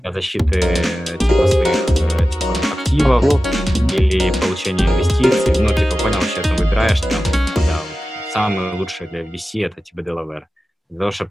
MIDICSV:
0, 0, Header, 1, 6, 480
1, 0, Start_track
1, 0, Key_signature, -6, "minor"
1, 0, Tempo, 447761
1, 423, Time_signature, 4, 2, 24, 8
1, 11943, End_track
2, 0, Start_track
2, 0, Title_t, "String section"
2, 0, Program_c, 0, 48
2, 422, Note_on_c, 0, 63, 72
2, 902, Note_on_c, 0, 70, 93
2, 1027, Note_on_c, 0, 66, 85
2, 4261, Note_on_c, 0, 61, 77
2, 4264, Note_off_c, 0, 66, 0
2, 4698, Note_on_c, 0, 68, 87
2, 4890, Note_on_c, 0, 75, 80
2, 4956, Note_on_c, 0, 77, 74
2, 5194, Note_off_c, 0, 63, 0
2, 5819, Note_off_c, 0, 70, 0
2, 8102, Note_off_c, 0, 68, 0
2, 8102, Note_off_c, 0, 75, 0
2, 8102, Note_off_c, 0, 77, 0
2, 8103, Note_off_c, 0, 61, 0
2, 8104, Note_on_c, 0, 63, 75
2, 8190, Note_on_c, 0, 70, 73
2, 8271, Note_on_c, 0, 77, 80
2, 8329, Note_on_c, 0, 78, 74
2, 9979, Note_off_c, 0, 70, 0
2, 9981, Note_off_c, 0, 63, 0
2, 9981, Note_off_c, 0, 77, 0
2, 9982, Note_off_c, 0, 78, 0
2, 11943, End_track
3, 0, Start_track
3, 0, Title_t, "Alto saxophone"
3, 0, Program_c, 1, 65
3, 1294, Note_on_c, 1, 68, 90
3, 1743, Note_off_c, 1, 68, 0
3, 1773, Note_on_c, 1, 66, 90
3, 1864, Note_off_c, 1, 66, 0
3, 2822, Note_on_c, 1, 61, 81
3, 2917, Note_off_c, 1, 61, 0
3, 2972, Note_on_c, 1, 61, 74
3, 3031, Note_off_c, 1, 61, 0
3, 3213, Note_on_c, 1, 61, 89
3, 3304, Note_off_c, 1, 61, 0
3, 3694, Note_on_c, 1, 61, 86
3, 3752, Note_off_c, 1, 61, 0
3, 3785, Note_on_c, 1, 61, 77
3, 3879, Note_off_c, 1, 61, 0
3, 5130, Note_on_c, 1, 68, 90
3, 5581, Note_off_c, 1, 68, 0
3, 5611, Note_on_c, 1, 65, 93
3, 5703, Note_off_c, 1, 65, 0
3, 6183, Note_on_c, 1, 63, 87
3, 6331, Note_off_c, 1, 63, 0
3, 6900, Note_on_c, 1, 63, 92
3, 7049, Note_off_c, 1, 63, 0
3, 7862, Note_on_c, 1, 61, 95
3, 8103, Note_off_c, 1, 61, 0
3, 11943, End_track
4, 0, Start_track
4, 0, Title_t, "FM electric piano"
4, 0, Program_c, 2, 5
4, 662, Note_on_c, 2, 63, 77
4, 663, Note_on_c, 2, 61, 75
4, 663, Note_on_c, 2, 70, 92
4, 664, Note_on_c, 2, 54, 82
4, 664, Note_on_c, 2, 65, 75
4, 857, Note_off_c, 2, 54, 0
4, 857, Note_off_c, 2, 61, 0
4, 857, Note_off_c, 2, 63, 0
4, 857, Note_off_c, 2, 65, 0
4, 857, Note_off_c, 2, 70, 0
4, 1383, Note_on_c, 2, 54, 86
4, 1383, Note_on_c, 2, 61, 78
4, 1383, Note_on_c, 2, 70, 98
4, 1384, Note_on_c, 2, 63, 80
4, 1384, Note_on_c, 2, 65, 78
4, 1521, Note_off_c, 2, 61, 0
4, 1522, Note_off_c, 2, 54, 0
4, 1522, Note_off_c, 2, 63, 0
4, 1522, Note_off_c, 2, 65, 0
4, 1522, Note_off_c, 2, 70, 0
4, 1768, Note_on_c, 2, 61, 89
4, 1769, Note_on_c, 2, 54, 93
4, 1769, Note_on_c, 2, 65, 85
4, 1769, Note_on_c, 2, 70, 104
4, 1770, Note_on_c, 2, 63, 91
4, 1935, Note_off_c, 2, 61, 0
4, 1936, Note_off_c, 2, 54, 0
4, 1936, Note_off_c, 2, 63, 0
4, 1936, Note_off_c, 2, 65, 0
4, 1936, Note_off_c, 2, 70, 0
4, 2008, Note_on_c, 2, 54, 71
4, 2008, Note_on_c, 2, 65, 63
4, 2009, Note_on_c, 2, 61, 62
4, 2009, Note_on_c, 2, 63, 65
4, 2009, Note_on_c, 2, 70, 80
4, 2096, Note_off_c, 2, 54, 0
4, 2096, Note_off_c, 2, 61, 0
4, 2096, Note_off_c, 2, 63, 0
4, 2096, Note_off_c, 2, 65, 0
4, 2096, Note_off_c, 2, 70, 0
4, 2581, Note_on_c, 2, 54, 85
4, 2581, Note_on_c, 2, 61, 72
4, 2581, Note_on_c, 2, 63, 74
4, 2581, Note_on_c, 2, 65, 76
4, 2582, Note_on_c, 2, 70, 93
4, 2721, Note_off_c, 2, 54, 0
4, 2721, Note_off_c, 2, 61, 0
4, 2721, Note_off_c, 2, 63, 0
4, 2721, Note_off_c, 2, 65, 0
4, 2721, Note_off_c, 2, 70, 0
4, 3452, Note_on_c, 2, 54, 74
4, 3452, Note_on_c, 2, 61, 67
4, 3452, Note_on_c, 2, 63, 66
4, 3453, Note_on_c, 2, 65, 65
4, 3453, Note_on_c, 2, 70, 83
4, 3538, Note_off_c, 2, 54, 0
4, 3538, Note_off_c, 2, 61, 0
4, 3538, Note_off_c, 2, 63, 0
4, 3538, Note_off_c, 2, 65, 0
4, 3538, Note_off_c, 2, 70, 0
4, 3690, Note_on_c, 2, 65, 70
4, 3690, Note_on_c, 2, 73, 82
4, 3691, Note_on_c, 2, 54, 78
4, 3691, Note_on_c, 2, 61, 72
4, 3691, Note_on_c, 2, 63, 70
4, 4252, Note_off_c, 2, 54, 0
4, 4252, Note_off_c, 2, 61, 0
4, 4252, Note_off_c, 2, 63, 0
4, 4252, Note_off_c, 2, 65, 0
4, 4252, Note_off_c, 2, 73, 0
4, 4502, Note_on_c, 2, 63, 77
4, 4502, Note_on_c, 2, 70, 96
4, 4503, Note_on_c, 2, 53, 81
4, 4503, Note_on_c, 2, 59, 80
4, 4503, Note_on_c, 2, 61, 76
4, 4697, Note_off_c, 2, 53, 0
4, 4697, Note_off_c, 2, 59, 0
4, 4697, Note_off_c, 2, 61, 0
4, 4697, Note_off_c, 2, 63, 0
4, 4697, Note_off_c, 2, 70, 0
4, 5223, Note_on_c, 2, 53, 87
4, 5223, Note_on_c, 2, 70, 98
4, 5224, Note_on_c, 2, 59, 83
4, 5224, Note_on_c, 2, 61, 85
4, 5224, Note_on_c, 2, 63, 83
4, 5362, Note_off_c, 2, 53, 0
4, 5362, Note_off_c, 2, 59, 0
4, 5362, Note_off_c, 2, 61, 0
4, 5362, Note_off_c, 2, 63, 0
4, 5362, Note_off_c, 2, 70, 0
4, 5612, Note_on_c, 2, 53, 98
4, 5612, Note_on_c, 2, 59, 87
4, 5612, Note_on_c, 2, 61, 90
4, 5612, Note_on_c, 2, 63, 90
4, 5612, Note_on_c, 2, 70, 110
4, 5777, Note_off_c, 2, 53, 0
4, 5777, Note_off_c, 2, 61, 0
4, 5777, Note_off_c, 2, 63, 0
4, 5777, Note_off_c, 2, 70, 0
4, 5778, Note_off_c, 2, 59, 0
4, 5851, Note_on_c, 2, 53, 70
4, 5851, Note_on_c, 2, 61, 64
4, 5851, Note_on_c, 2, 63, 68
4, 5851, Note_on_c, 2, 70, 76
4, 5852, Note_on_c, 2, 59, 64
4, 5937, Note_off_c, 2, 53, 0
4, 5937, Note_off_c, 2, 61, 0
4, 5937, Note_off_c, 2, 63, 0
4, 5937, Note_off_c, 2, 70, 0
4, 5938, Note_off_c, 2, 59, 0
4, 6423, Note_on_c, 2, 53, 87
4, 6423, Note_on_c, 2, 61, 80
4, 6423, Note_on_c, 2, 63, 76
4, 6423, Note_on_c, 2, 70, 94
4, 6424, Note_on_c, 2, 59, 77
4, 6562, Note_off_c, 2, 53, 0
4, 6562, Note_off_c, 2, 59, 0
4, 6562, Note_off_c, 2, 61, 0
4, 6562, Note_off_c, 2, 63, 0
4, 6562, Note_off_c, 2, 70, 0
4, 7291, Note_on_c, 2, 59, 66
4, 7291, Note_on_c, 2, 61, 69
4, 7291, Note_on_c, 2, 63, 69
4, 7291, Note_on_c, 2, 70, 83
4, 7292, Note_on_c, 2, 53, 79
4, 7377, Note_off_c, 2, 59, 0
4, 7377, Note_off_c, 2, 61, 0
4, 7377, Note_off_c, 2, 63, 0
4, 7377, Note_off_c, 2, 70, 0
4, 7378, Note_off_c, 2, 53, 0
4, 7530, Note_on_c, 2, 61, 70
4, 7531, Note_on_c, 2, 53, 77
4, 7531, Note_on_c, 2, 59, 70
4, 7531, Note_on_c, 2, 63, 68
4, 7531, Note_on_c, 2, 71, 87
4, 7696, Note_off_c, 2, 61, 0
4, 7697, Note_off_c, 2, 53, 0
4, 7697, Note_off_c, 2, 59, 0
4, 7697, Note_off_c, 2, 63, 0
4, 7697, Note_off_c, 2, 71, 0
4, 7771, Note_on_c, 2, 59, 68
4, 7771, Note_on_c, 2, 61, 70
4, 7771, Note_on_c, 2, 63, 69
4, 7771, Note_on_c, 2, 70, 80
4, 7772, Note_on_c, 2, 53, 73
4, 7857, Note_off_c, 2, 59, 0
4, 7857, Note_off_c, 2, 61, 0
4, 7857, Note_off_c, 2, 70, 0
4, 7858, Note_off_c, 2, 53, 0
4, 7858, Note_off_c, 2, 63, 0
4, 8102, Note_on_c, 2, 63, 80
4, 8103, Note_on_c, 2, 54, 89
4, 8103, Note_on_c, 2, 61, 78
4, 8103, Note_on_c, 2, 65, 76
4, 8103, Note_on_c, 2, 70, 98
4, 8292, Note_off_c, 2, 54, 0
4, 8292, Note_off_c, 2, 61, 0
4, 8292, Note_off_c, 2, 63, 0
4, 8292, Note_off_c, 2, 65, 0
4, 8292, Note_off_c, 2, 70, 0
4, 11943, End_track
5, 0, Start_track
5, 0, Title_t, "FM bass"
5, 0, Program_c, 3, 39
5, 422, Note_on_c, 3, 39, 95
5, 661, Note_on_c, 3, 34, 99
5, 677, Note_off_c, 3, 39, 0
5, 808, Note_on_c, 3, 39, 85
5, 824, Note_off_c, 3, 34, 0
5, 890, Note_off_c, 3, 39, 0
5, 1289, Note_on_c, 3, 34, 105
5, 1493, Note_off_c, 3, 34, 0
5, 1529, Note_on_c, 3, 42, 83
5, 1611, Note_off_c, 3, 42, 0
5, 2011, Note_on_c, 3, 37, 97
5, 2091, Note_off_c, 3, 37, 0
5, 2103, Note_on_c, 3, 39, 93
5, 2582, Note_on_c, 3, 34, 97
5, 2598, Note_off_c, 3, 39, 0
5, 2730, Note_on_c, 3, 39, 82
5, 2746, Note_off_c, 3, 34, 0
5, 2811, Note_off_c, 3, 39, 0
5, 3212, Note_on_c, 3, 34, 108
5, 3451, Note_on_c, 3, 42, 84
5, 3467, Note_off_c, 3, 34, 0
5, 3691, Note_on_c, 3, 27, 91
5, 3708, Note_off_c, 3, 42, 0
5, 4005, Note_off_c, 3, 27, 0
5, 4022, Note_on_c, 3, 37, 87
5, 4152, Note_off_c, 3, 37, 0
5, 4263, Note_on_c, 3, 37, 102
5, 4502, Note_on_c, 3, 32, 93
5, 4518, Note_off_c, 3, 37, 0
5, 4650, Note_on_c, 3, 37, 83
5, 4666, Note_off_c, 3, 32, 0
5, 4731, Note_off_c, 3, 37, 0
5, 5131, Note_on_c, 3, 32, 105
5, 5334, Note_off_c, 3, 32, 0
5, 5370, Note_on_c, 3, 41, 86
5, 5451, Note_off_c, 3, 41, 0
5, 5850, Note_on_c, 3, 35, 94
5, 5931, Note_off_c, 3, 35, 0
5, 5943, Note_on_c, 3, 37, 94
5, 6424, Note_on_c, 3, 32, 101
5, 6440, Note_off_c, 3, 37, 0
5, 6571, Note_on_c, 3, 37, 87
5, 6587, Note_off_c, 3, 32, 0
5, 6652, Note_off_c, 3, 37, 0
5, 7053, Note_on_c, 3, 32, 102
5, 7292, Note_on_c, 3, 41, 87
5, 7308, Note_off_c, 3, 32, 0
5, 7531, Note_on_c, 3, 32, 95
5, 7548, Note_off_c, 3, 41, 0
5, 7845, Note_off_c, 3, 32, 0
5, 7865, Note_on_c, 3, 35, 82
5, 7993, Note_off_c, 3, 35, 0
5, 8103, Note_on_c, 3, 39, 95
5, 8326, Note_off_c, 3, 39, 0
5, 11943, End_track
6, 0, Start_track
6, 0, Title_t, "Drums"
6, 423, Note_on_c, 9, 36, 108
6, 530, Note_off_c, 9, 36, 0
6, 570, Note_on_c, 9, 42, 49
6, 661, Note_on_c, 9, 46, 108
6, 677, Note_off_c, 9, 42, 0
6, 769, Note_off_c, 9, 46, 0
6, 809, Note_on_c, 9, 40, 64
6, 809, Note_on_c, 9, 42, 62
6, 900, Note_on_c, 9, 38, 122
6, 916, Note_off_c, 9, 40, 0
6, 916, Note_off_c, 9, 42, 0
6, 1007, Note_off_c, 9, 38, 0
6, 1140, Note_on_c, 9, 46, 108
6, 1247, Note_off_c, 9, 46, 0
6, 1290, Note_on_c, 9, 42, 66
6, 1397, Note_off_c, 9, 42, 0
6, 1621, Note_on_c, 9, 46, 107
6, 1623, Note_on_c, 9, 36, 97
6, 1728, Note_off_c, 9, 46, 0
6, 1730, Note_off_c, 9, 36, 0
6, 1771, Note_on_c, 9, 40, 31
6, 1771, Note_on_c, 9, 42, 61
6, 1863, Note_on_c, 9, 38, 117
6, 1878, Note_off_c, 9, 40, 0
6, 1878, Note_off_c, 9, 42, 0
6, 1970, Note_off_c, 9, 38, 0
6, 2011, Note_on_c, 9, 36, 102
6, 2011, Note_on_c, 9, 42, 54
6, 2103, Note_on_c, 9, 46, 105
6, 2118, Note_off_c, 9, 36, 0
6, 2118, Note_off_c, 9, 42, 0
6, 2210, Note_off_c, 9, 46, 0
6, 2251, Note_on_c, 9, 42, 66
6, 2343, Note_on_c, 9, 36, 119
6, 2358, Note_off_c, 9, 42, 0
6, 2450, Note_off_c, 9, 36, 0
6, 2491, Note_on_c, 9, 42, 51
6, 2582, Note_on_c, 9, 46, 108
6, 2598, Note_off_c, 9, 42, 0
6, 2689, Note_off_c, 9, 46, 0
6, 2730, Note_on_c, 9, 40, 70
6, 2730, Note_on_c, 9, 42, 61
6, 2823, Note_on_c, 9, 38, 127
6, 2838, Note_off_c, 9, 40, 0
6, 2838, Note_off_c, 9, 42, 0
6, 2930, Note_off_c, 9, 38, 0
6, 3062, Note_on_c, 9, 46, 108
6, 3063, Note_on_c, 9, 36, 110
6, 3170, Note_off_c, 9, 36, 0
6, 3170, Note_off_c, 9, 46, 0
6, 3211, Note_on_c, 9, 42, 66
6, 3318, Note_off_c, 9, 42, 0
6, 3542, Note_on_c, 9, 46, 103
6, 3543, Note_on_c, 9, 36, 109
6, 3649, Note_off_c, 9, 46, 0
6, 3650, Note_off_c, 9, 36, 0
6, 3691, Note_on_c, 9, 42, 60
6, 3783, Note_on_c, 9, 38, 120
6, 3798, Note_off_c, 9, 42, 0
6, 3890, Note_off_c, 9, 38, 0
6, 3929, Note_on_c, 9, 40, 70
6, 3929, Note_on_c, 9, 42, 52
6, 3931, Note_on_c, 9, 36, 63
6, 4022, Note_on_c, 9, 46, 103
6, 4037, Note_off_c, 9, 40, 0
6, 4037, Note_off_c, 9, 42, 0
6, 4038, Note_off_c, 9, 36, 0
6, 4129, Note_off_c, 9, 46, 0
6, 4169, Note_on_c, 9, 40, 69
6, 4169, Note_on_c, 9, 42, 61
6, 4263, Note_on_c, 9, 36, 116
6, 4276, Note_off_c, 9, 40, 0
6, 4276, Note_off_c, 9, 42, 0
6, 4370, Note_off_c, 9, 36, 0
6, 4409, Note_on_c, 9, 42, 51
6, 4501, Note_on_c, 9, 46, 98
6, 4516, Note_off_c, 9, 42, 0
6, 4608, Note_off_c, 9, 46, 0
6, 4650, Note_on_c, 9, 40, 67
6, 4650, Note_on_c, 9, 42, 61
6, 4741, Note_on_c, 9, 38, 127
6, 4757, Note_off_c, 9, 40, 0
6, 4757, Note_off_c, 9, 42, 0
6, 4848, Note_off_c, 9, 38, 0
6, 4982, Note_on_c, 9, 46, 109
6, 5089, Note_off_c, 9, 46, 0
6, 5131, Note_on_c, 9, 42, 63
6, 5238, Note_off_c, 9, 42, 0
6, 5463, Note_on_c, 9, 36, 108
6, 5464, Note_on_c, 9, 46, 95
6, 5571, Note_off_c, 9, 36, 0
6, 5571, Note_off_c, 9, 46, 0
6, 5612, Note_on_c, 9, 40, 31
6, 5612, Note_on_c, 9, 42, 59
6, 5704, Note_on_c, 9, 38, 127
6, 5720, Note_off_c, 9, 40, 0
6, 5720, Note_off_c, 9, 42, 0
6, 5811, Note_off_c, 9, 38, 0
6, 5851, Note_on_c, 9, 36, 105
6, 5853, Note_on_c, 9, 42, 51
6, 5944, Note_on_c, 9, 46, 102
6, 5958, Note_off_c, 9, 36, 0
6, 5960, Note_off_c, 9, 42, 0
6, 6051, Note_off_c, 9, 46, 0
6, 6092, Note_on_c, 9, 42, 62
6, 6183, Note_on_c, 9, 36, 118
6, 6199, Note_off_c, 9, 42, 0
6, 6290, Note_off_c, 9, 36, 0
6, 6332, Note_on_c, 9, 42, 51
6, 6423, Note_on_c, 9, 46, 98
6, 6440, Note_off_c, 9, 42, 0
6, 6530, Note_off_c, 9, 46, 0
6, 6571, Note_on_c, 9, 40, 64
6, 6571, Note_on_c, 9, 42, 64
6, 6663, Note_on_c, 9, 38, 127
6, 6678, Note_off_c, 9, 40, 0
6, 6678, Note_off_c, 9, 42, 0
6, 6770, Note_off_c, 9, 38, 0
6, 6811, Note_on_c, 9, 42, 36
6, 6903, Note_on_c, 9, 36, 107
6, 6904, Note_on_c, 9, 46, 104
6, 6918, Note_off_c, 9, 42, 0
6, 7010, Note_off_c, 9, 36, 0
6, 7011, Note_off_c, 9, 46, 0
6, 7051, Note_on_c, 9, 42, 64
6, 7158, Note_off_c, 9, 42, 0
6, 7382, Note_on_c, 9, 36, 106
6, 7383, Note_on_c, 9, 46, 96
6, 7490, Note_off_c, 9, 36, 0
6, 7490, Note_off_c, 9, 46, 0
6, 7532, Note_on_c, 9, 42, 64
6, 7623, Note_on_c, 9, 38, 122
6, 7639, Note_off_c, 9, 42, 0
6, 7730, Note_off_c, 9, 38, 0
6, 7771, Note_on_c, 9, 36, 62
6, 7772, Note_on_c, 9, 40, 67
6, 7772, Note_on_c, 9, 42, 54
6, 7861, Note_on_c, 9, 46, 97
6, 7878, Note_off_c, 9, 36, 0
6, 7879, Note_off_c, 9, 40, 0
6, 7879, Note_off_c, 9, 42, 0
6, 7968, Note_off_c, 9, 46, 0
6, 8010, Note_on_c, 9, 40, 66
6, 8010, Note_on_c, 9, 42, 63
6, 8101, Note_on_c, 9, 49, 91
6, 8103, Note_on_c, 9, 36, 114
6, 8117, Note_off_c, 9, 40, 0
6, 8117, Note_off_c, 9, 42, 0
6, 8208, Note_off_c, 9, 49, 0
6, 8210, Note_off_c, 9, 36, 0
6, 11943, End_track
0, 0, End_of_file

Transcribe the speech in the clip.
для защиты типа своих типа активов, активов. Или получения инвестиций. Ну, типа, понял, вообще там выбираешь там куда. Вот. Самый лучший для VC это типа Delaware. Для того, чтобы